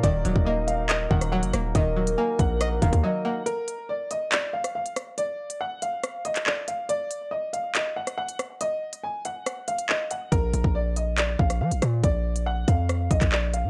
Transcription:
<<
  \new Staff \with { instrumentName = "Grand piano" } { \time 4/4 \key ees \minor \tempo 4 = 140 d''4 ees''8 f''8 ees''8 ges''8 ges''8 r8 | ees''4 aes''8 ges''4 f''8 ees''8 ges''8 | bes'4 d''8 ees''8 d''8 f''8 f''8 r8 | d''4 ges''8 f''4 ees''8 d''8 f''8 |
d''4 ees''8 f''8 ees''8 ges''8 ges''8 r8 | ees''4 aes''8 ges''4 f''8 ees''8 ges''8 | bes'4 d''8 ees''8 d''8 f''8 f''8 r8 | d''4 ges''8 f''4 ees''8 d''8 f''8 | }
  \new Staff \with { instrumentName = "Soft synth lead" } { \time 4/4 \key ees \minor r1 | bes'2. r4 | r1 | r1 |
r1 | r1 | r1 | r1 | }
  \new Staff \with { instrumentName = "Accordion" } { \time 4/4 \key ees \minor <ges bes ees' bes'>1~ | <ges bes ees' bes'>1 | r1 | r1 |
r1 | r1 | r1 | r1 | }
  \new Staff \with { instrumentName = "Synth pluck" } { \clef bass \time 4/4 \key ees \minor ees8 ges8 bes4 ees''8 ees8 ges8 bes8 | ees8 ges8 bes4 ees''8 ees8 ges8 bes8 | r1 | r1 |
r1 | r1 | r1 | r1 | }
  \new Staff \with { instrumentName = "808-style bass" } { \clef bass \time 4/4 \key ees \minor ees,,8 ees,,16 ees,,4.~ ees,,16 ees,,8. ges,,16 ees,,8 | ees,,4 r8 bes,,4 ees,,16 ees,16 r4 | r1 | r1 |
r1 | r1 | bes,,8 bes,,16 bes,,4.~ bes,,16 bes,,8 f16 bes,,16 bes,8 | bes,,4. f,4 bes,,16 bes,,4 bes,16 | }
  \new DrumStaff \with { instrumentName = "Drums" } \drummode { \time 4/4 <hh bd>8 hh16 bd16 r8 hh8 <hc hh>8 bd16 <hh ss>16 r16 hh16 <hh ss>8 | <hh bd>8. hh16 r8 <hh bd>8 <hh ss>8 <hh bd>16 <hh bd>16 r4 | hh8 hh8 r8 hh8 <hc hh>8. <hh ss>16 r16 hh16 <hh ss>8 | hh8. hh16 r8 hh8 <hh ss>8 hh16 <hc hh>16 hc8 hh8 |
hh8 hh8 r8 hh8 <hc hh>8. <hh ss>16 r16 hh16 <hh ss>8 | hh8. hh16 r8 hh8 <hh ss>8 hh16 hh16 hc8 hh8 | <hh bd>8 hh16 bd16 r8 hh8 <hc hh>8 bd16 <hh ss>16 r16 hh16 <hh ss>8 | <hh bd>8. hh16 r8 <hh bd>8 <hh ss>8 <hh bd>16 <hc hh bd>16 hc8 hh8 | }
>>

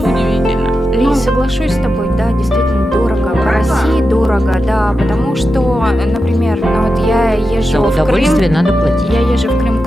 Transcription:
<<
  \new Staff \with { instrumentName = "Synth keys" } { \time 4/4 \key f \major \tempo 4 = 73 r8 a'4 c''4. d''8 c''8~ | c''2.~ c''8 r8 | r8 a'4 c''8 d''8 d''4 c''8 | }
  \new Staff \with { instrumentName = "Tine electric piano" } { \time 4/4 \key f \major <a f' g' bes' c''>2.~ <a f' g' bes' c''>8 <a f' g' c''>8 | <bes e' g' c''>1 | <a f' g' c''>1 | }
  \new Staff \with { instrumentName = "Clean electric guitar" } { \time 4/4 \key f \major <f g c' f' a'>8 <c' f' a'>4. <f g c' f' a'>4 <g c' f' a'>4 | <c e g c' e' bes'>8 <g c' e' bes'>4. <c e g c' e' bes'>4 <g c' e' bes'>4 | <f g c' f' a'>8 <c' f' a'>4. <f g c' f' a'>4 <g c' f' a'>4 | }
  \new Staff \with { instrumentName = "Analog synth bass" } { \clef bass \time 4/4 \key f \major f,,4. g,,4 bes,,8 c,8 bes,,8 | c,4. bes,,4 bes,,8 c,8 e,8 | f,,4. g,,4 bes,,8 c,8 bes,,8 | }
>>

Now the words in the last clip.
удивительно. Лиз, Ну, соглашусь с тобой, да, действительно дорого. По Дорого. России дорого, да, потому что, например, ну вот я езжу За в Крым, удовольствие надо платить. я езжу в Крым к